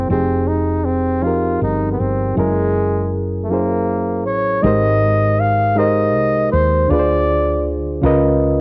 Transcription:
Already playing: reed electric piano C3 C4 E4 G#4 C5, flugelhorn C4
0.08 fretless electric bass F1, reed electric piano F3 C4 D#4 G4, flugelhorn C4
0.13 reed electric piano G#4
0.48 flugelhorn D#4
0.85 flugelhorn C4
1.22 reed electric piano F3 C4 D#4 G4, flugelhorn F4
1.27 reed electric piano A#4
1.61 fretless electric bass G1, flugelhorn D#4
1.92 flugelhorn B3
1.99 fretless electric bass G1, flugelhorn C4
2.35 fretless electric bass F#1, reed electric piano F#3 C#4 E4 G#4, flugelhorn G#3
2.39 reed electric piano A#4
3.43 flugelhorn A3
3.49 reed electric piano F#3 C#4 E4 G#4, flugelhorn A#3
3.54 reed electric piano C5
4.26 fretless electric bass A1, flugelhorn C#5
4.62 fretless electric bass G#1, reed electric piano G#3 D#4 G4 A#4, flugelhorn D#5
4.67 reed electric piano C5
5.40 flugelhorn F5
5.75 reed electric piano G#3 D#4 G4 A#4, flugelhorn D#5
5.80 reed electric piano C5
6.15 fretless electric bass C2
6.52 fretless electric bass D#2, flugelhorn C5
6.88 fretless electric bass D2, reed electric piano D3 D4 F4 G#4, flugelhorn D5
6.93 reed electric piano B4
6.99 reed electric piano C5
8.02 fretless electric bass C#2, reed electric piano C#3 C#4 F4 A#4 B4
8.06 reed electric piano D#5

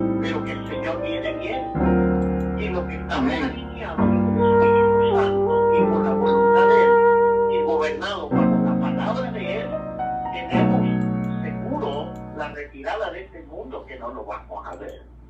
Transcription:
Already playing: grand piano A2 G3 C4 D#4 A4
0.71 grand piano C5
0.98 grand piano D5
1.25 grand piano D#5
1.52 grand piano G5
1.75 grand piano D2 D3 F#3
1.81 grand piano C4 F4
1.86 grand piano A#4
3.98 grand piano G2 G3 A#3 F4
4.39 flugelhorn A#4
5.11 flugelhorn G4
5.47 flugelhorn A#4
5.78 grand piano F3 G3 D4 G4
5.84 flugelhorn A4
6.21 flugelhorn A#4
8.31 grand piano C3 F#3 A#3 D#4
8.36 grand piano C5
9.44 grand piano D5
9.72 grand piano D#5
9.99 grand piano F#5
10.25 grand piano A#5
10.51 grand piano B2 F#3 A3 D#4
10.57 grand piano C#5

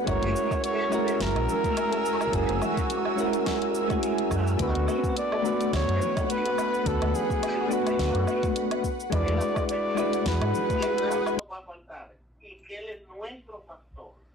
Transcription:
0.04 fingered electric bass F#1, synth keys G#3 C#4 E4 F#4, ambient pad A#4 G#5 E6, muted trumpet C#5, kick, closed hi-hat, low woodblock, shaker
0.09 synth keys A#4
0.22 fingered electric bass F#1, closed hi-hat, high conga
0.36 shaker
0.51 kick, low woodblock, shaker
0.64 muted trumpet C#5, closed hi-hat, shaker
0.90 synth keys G#3 C#4 E4 F#4, high conga, low woodblock, shaker
0.94 synth keys A#4
1.08 closed hi-hat, shaker
1.20 fingered electric bass F#1, muted trumpet A#4, kick, snare, closed hi-hat, shaker
1.35 fingered electric bass A#1, closed hi-hat, low woodblock
1.49 low conga, shaker
1.64 kick, closed hi-hat, high conga, shaker
1.77 closed hi-hat, low woodblock, shaker
1.93 closed hi-hat
2.06 shaker
2.21 low woodblock, shaker
2.31 fingered electric bass F#1, synth keys G#3 C#4 E4 F#4, kick, closed hi-hat, shaker
2.35 muted trumpet G#4, synth keys A#4
2.49 fingered electric bass F#1, closed hi-hat, high conga
2.62 muted trumpet F#4, low conga, low woodblock, shaker
2.77 kick, closed hi-hat, shaker
2.90 closed hi-hat, shaker
3.05 low woodblock
3.16 synth keys G#3 C#4 E4 F#4, high conga, shaker
3.21 synth keys A#4
3.33 closed hi-hat, shaker
3.46 kick, snare, closed hi-hat, low woodblock, shaker
3.62 closed hi-hat
3.75 shaker
3.88 synth keys G#3 C#4 E4 F#4, kick, closed hi-hat, high conga, low woodblock, shaker
3.92 synth keys G#4
4.03 closed hi-hat, shaker
4.18 closed hi-hat
4.31 fingered electric bass F#2, kick, low woodblock, shaker
4.47 shaker
4.57 fingered electric bass D2, synth keys A3 B3 D4 F#4, ambient pad B4 F#5, kick, closed hi-hat, shaker
4.62 muted trumpet F#4, synth keys B4
4.75 fingered electric bass D2, closed hi-hat, high conga
4.88 low woodblock, shaker
5.04 kick, shaker
5.17 muted trumpet D5, closed hi-hat, shaker
5.32 low woodblock
5.42 synth keys A3 B3 D4 F#4, high conga, shaker
5.47 synth keys B4
5.61 closed hi-hat, shaker
5.73 fingered electric bass D2, muted trumpet C#5, kick, snare, closed hi-hat, low woodblock, shaker
5.89 fingered electric bass F#2, closed hi-hat
6.02 low conga, shaker
6.17 kick, closed hi-hat, high conga, low woodblock, shaker
6.25 muted trumpet C#5
6.30 muted trumpet B4, closed hi-hat, shaker
6.46 closed hi-hat
6.58 low woodblock, shaker
6.74 shaker
6.83 fingered electric bass D2, synth keys A3 B3 D4 F#4, kick, closed hi-hat, shaker
6.87 muted trumpet A4, synth keys B4
7.01 fingered electric bass D2, closed hi-hat, high conga, low woodblock
7.14 muted trumpet G#4, low conga, shaker
7.30 kick, shaker
7.43 closed hi-hat, low woodblock, shaker
7.68 synth keys A3 B3 D4 F#4, muted trumpet F#4, high conga, shaker
7.73 synth keys B4
7.87 closed hi-hat, low woodblock, shaker
7.99 fingered electric bass D2, kick, snare, closed hi-hat, shaker
8.15 fingered electric bass F#2, closed hi-hat
8.27 low woodblock, shaker
8.43 kick, closed hi-hat, high conga, shaker
8.56 closed hi-hat, shaker
8.71 closed hi-hat, low woodblock
8.84 ambient pad G#4 F#5, kick, shaker
9.00 shaker
9.10 fingered electric bass E2, synth keys G#3 D4 E4 F#4, muted trumpet D5, kick, closed hi-hat, low woodblock, shaker
9.15 synth keys B4
9.28 fingered electric bass E2, closed hi-hat, high conga
9.41 shaker
9.56 kick, low woodblock, shaker
9.69 muted trumpet D5, closed hi-hat, shaker
9.95 synth keys G#3 D4 E4 F#4, high conga, low woodblock, shaker
10.00 synth keys B4
10.13 closed hi-hat, shaker
10.26 fingered electric bass E2, muted trumpet B4, kick, snare, closed hi-hat, shaker
10.41 fingered electric bass G#2, closed hi-hat, low woodblock
10.54 low conga, shaker
10.70 kick, closed hi-hat, high conga, shaker
10.82 closed hi-hat, low woodblock, shaker
10.98 closed hi-hat
11.11 shaker
11.26 low woodblock, shaker

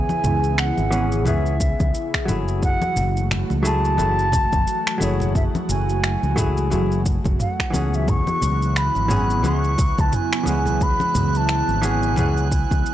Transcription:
Already playing: analog synth pad C#3 B3 E4 G#4, hollow-body jazz guitar E3 B3 C#4 G#4, flute G#5
0.09 high conga, shaker
0.24 fingered electric bass C#2, mid tom, shaker
0.44 shaker
0.58 flute F#5, finger snap, shaker
0.77 fingered electric bass G#1, high conga, shaker
0.91 hollow-body jazz guitar E3 B3 C#4 G#4, shaker
1.12 shaker
1.25 fingered electric bass C#2, hollow-body jazz guitar E3 B3 C#4 G#4, flute E5, mid tom, high conga, shaker
1.46 shaker
1.60 kick, shaker
1.80 fingered electric bass C#2, kick, high conga, shaker
1.94 shaker
2.14 finger snap, kick, shaker
2.25 fingered electric bass F#1, hollow-body jazz guitar F#3 A3 E4, mid tom, high conga, shaker
2.31 hollow-body jazz guitar G#4
2.48 shaker
2.62 analog synth pad E3 F#3 A3 F#4, flute F#5, kick, shaker
2.82 high conga, shaker
2.96 fingered electric bass F#1, low conga, shaker
3.17 shaker
3.31 finger snap, mid tom, shaker
3.50 fingered electric bass C#2, high conga, shaker
3.63 hollow-body jazz guitar F#3 A3 E4 G#4, flute A5, shaker
3.85 shaker
3.97 fingered electric bass F#1, hollow-body jazz guitar F#3 A3 E4 G#4, high conga, shaker
4.19 shaker
4.32 kick, mid tom, low conga, shaker
4.53 fingered electric bass F#1, kick, high conga, shaker
4.67 shaker
4.87 finger snap, shaker
4.98 fingered electric bass F#1, hollow-body jazz guitar F#3 A3 E4, flute C#5, high conga, shaker
5.04 hollow-body jazz guitar G#4
5.20 low conga, shaker
5.35 flute E5, kick, mid tom, shaker
5.55 high conga, shaker
5.69 fingered electric bass F#1, flute G#5, low conga, shaker
5.89 shaker
6.04 finger snap, shaker
6.23 fingered electric bass C#2, high conga, shaker
6.36 hollow-body jazz guitar F#3 A3 E4 G#4, kick, mid tom, shaker
6.57 shaker
6.70 fingered electric bass F#1, hollow-body jazz guitar F#3 A3 E4 G#4, high conga, shaker
6.91 shaker
7.06 kick, shaker
7.24 fingered electric bass F#1, kick, high conga, shaker
7.40 flute F#5, mid tom, shaker
7.60 finger snap, kick, shaker
7.70 fingered electric bass C#2, hollow-body jazz guitar E3 B3 C#4, high conga, shaker
7.76 hollow-body jazz guitar G#4
7.94 flute E5, shaker
8.08 analog synth pad C#3 B3 E4, flute C#6, synth texture F#6, kick, mid tom, shaker
8.27 high conga, shaker
8.42 fingered electric bass C#2, low conga, shaker
8.62 shaker
8.76 flute B5, finger snap, shaker
8.95 fingered electric bass G#1, high conga, shaker
9.08 hollow-body jazz guitar E3 B3 C#4 G#4, mid tom, shaker
9.30 shaker
9.43 fingered electric bass C#2, hollow-body jazz guitar E3 B3 C#4 G#4, flute C#6, high conga, shaker
9.64 shaker
9.78 kick, low conga, shaker
9.98 fingered electric bass C#2, flute A5, kick, high conga, shaker
10.13 flute G#5, mid tom, shaker
10.33 finger snap, shaker
10.43 fingered electric bass C#2, hollow-body jazz guitar E3 B3 C#4, high conga, shaker
10.49 hollow-body jazz guitar G#3
10.66 low conga, shaker
10.81 flute B5, kick, shaker
11.00 high conga, shaker
11.15 fingered electric bass C#2, mid tom, shaker
11.28 flute B5
11.35 flute A5, shaker
11.49 finger snap, shaker
11.68 fingered electric bass G#1, high conga, shaker
11.82 hollow-body jazz guitar E3 B3 C#4 G#4, flute G#5, shaker
12.03 shaker
12.16 fingered electric bass C#2, hollow-body jazz guitar E3 B3 C#4 G#4, mid tom, high conga, shaker
12.37 shaker
12.52 kick, shaker
12.71 fingered electric bass C#2, kick, high conga, shaker
12.86 shaker

